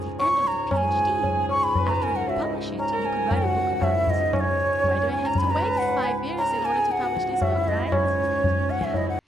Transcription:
Already playing: harmonium C#2 G#2
0.19 bansuri C#6, tabla na
0.33 sarangi C#5
0.45 bansuri A#5, tabla te
0.71 harmonium C#2 G#2, bansuri A#5, tabla na, tabla ge
0.77 bansuri G#5
0.86 sarangi G#4
1.23 tabla tin, tabla ge
1.49 bansuri C#6, tabla na
1.64 bansuri B5
1.75 sarangi B4, tabla tin, tabla ge
1.89 bansuri A#5
2.02 sarangi A#4, bansuri G#5
2.16 bansuri F#5
2.27 sarangi F#4, bansuri E5, tabla tin
2.41 sarangi E4, bansuri D#5
2.53 sarangi D#4
2.79 bansuri A#5, tabla na
2.92 sarangi A#4
3.05 bansuri G#5
3.31 bansuri F#5, tabla na, tabla ge
3.43 sarangi F#4
3.82 bansuri E5, tabla na, tabla ge
3.95 sarangi E4
4.07 bansuri D#5, tabla ge
4.19 sarangi D#4
4.33 bansuri D#5, tabla na, tabla ge
4.40 bansuri C#5
4.44 sarangi C#4
4.84 tabla tin, tabla ge
5.09 bansuri G#5, tabla na
5.26 bansuri A#5
5.35 bansuri B5, tabla tin, tabla ge
5.49 sarangi B4, bansuri A#5
5.62 tabla na
5.78 bansuri F#5
5.88 tabla tin
6.04 bansuri G#5
6.38 bansuri A#5, tabla na
6.52 sarangi A#4
6.58 sarangi G#4
6.63 sarangi A#4, bansuri G#5
6.77 sarangi G#4
6.89 bansuri F#5, tabla te
7.02 sarangi F#4, tabla te
7.17 tabla ke
7.29 tabla te
7.42 bansuri E5, tabla na, tabla ge
7.54 sarangi E4
7.68 bansuri D#5, tabla ge
7.87 bansuri D#5
7.92 bansuri C#5, tabla na, tabla ge
8.04 sarangi C#4
8.44 tabla tin, tabla ge
8.69 bansuri F#5, tabla na
8.81 bansuri E5, tabla ke
8.94 sarangi E4, bansuri D#5, tabla tin, tabla ge
9.08 sarangi D#4, bansuri F#5

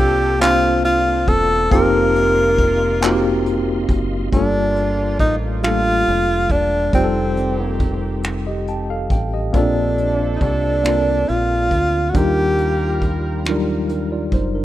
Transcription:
Already playing: horn section F3 D4 A4, tine electric piano A#3 C4 D4 F4 A4, tonewheel organ A#3 D5 A5 C6, tenor saxophone G4
0.00 fingered electric bass C2
0.40 tine electric piano A#3 C4 D4 F4, tenor saxophone F4, clap, closed hi-hat
0.45 tine electric piano C5
0.85 tenor saxophone F4, closed hi-hat
1.28 fingered electric bass E1, tenor saxophone A4, kick, closed hi-hat
1.71 fingered electric bass F1, horn section C3 A#3 F4, tine electric piano A#3 C4 D#4 F4, tenor saxophone A#4, tonewheel organ D#5 F5 C6, kick, closed hi-hat
1.75 tine electric piano G4
2.15 closed hi-hat
2.58 kick, closed hi-hat
3.01 tine electric piano A#3 C4 D#4 F4, clap, closed hi-hat
3.06 tine electric piano F#4
3.12 tine electric piano G4
3.46 closed hi-hat
3.89 fingered electric bass F#1, kick, closed hi-hat
4.32 fingered electric bass G1, horn section F3 A#3 F4, tine electric piano G3 A3 D4 F4, tenor saxophone D4, kick, closed hi-hat
4.37 tine electric piano A#3 A4
4.76 closed hi-hat
5.19 fingered electric bass A1, tenor saxophone D#4, kick, closed hi-hat
5.63 tine electric piano G3 A3 D4 F4, tenor saxophone F4, finger snap, closed hi-hat
5.67 tine electric piano A#3 A4
6.07 fingered electric bass F1, closed hi-hat
6.50 fingered electric bass E1, tenor saxophone D4, kick, closed hi-hat
6.93 fingered electric bass F1, horn section D#3 C4 G4, tine electric piano G3 C4 D#4 F4, tenor saxophone C4, kick, closed hi-hat
6.97 tine electric piano G4
7.04 tine electric piano A4
7.37 closed hi-hat
7.80 kick, closed hi-hat
8.23 finger snap, closed hi-hat
8.47 tine electric piano G4 D#5
8.67 tine electric piano G5 A5, closed hi-hat
8.90 tine electric piano A4 F5
9.10 fingered electric bass A1, tine electric piano G5, kick, closed hi-hat
9.34 tine electric piano G4 D#5
9.53 fingered electric bass A#1, horn section F3 D4 A4, tine electric piano A#3 C4 C#4 F4, tenor saxophone D4, kick, closed hi-hat
9.57 tine electric piano A4
9.62 tine electric piano D4
9.98 closed hi-hat
10.36 tenor saxophone D#4
10.41 fingered electric bass C2, tenor saxophone D4, kick, closed hi-hat
10.84 tine electric piano A#3 C4 D4 F4, finger snap, closed hi-hat
10.88 tine electric piano A#4
11.28 fingered electric bass A#1, tenor saxophone F4, closed hi-hat
11.71 fingered electric bass D2, kick, closed hi-hat
12.09 tenor saxophone F#4
12.13 fingered electric bass D#2, tine electric piano G3 D4 D#4 F4, horn section G3 F4 A#4, tenor saxophone G4, kick, closed hi-hat
12.18 tine electric piano A#4
12.58 closed hi-hat
13.02 kick, closed hi-hat
13.45 tine electric piano F#3 D4 D#4 F4, finger snap, closed hi-hat
13.49 tine electric piano G3 A#4
13.89 tine electric piano D4 A#4, closed hi-hat
14.12 tine electric piano F4 D5
14.32 fingered electric bass F#1, tine electric piano D#4 C5, kick, closed hi-hat
14.55 tine electric piano D4 A#4

